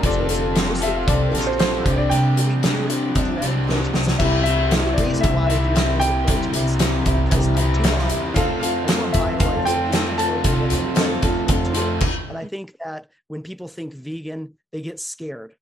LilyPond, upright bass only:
\new Staff \with { instrumentName = "Upright bass" } { \clef bass \time 4/4 \key c \mixolydian \tempo 4 = 115 f,,2 c,8 bes,,4 c,8 | c2 g,16 r16 c,4 c,8 | c,4. c,8 c,2 | g,8 c,4 c,8 c,4. e,8 |
f,4. f,8 f,2 | c,8 f,4 f,8 f,4 r4 | }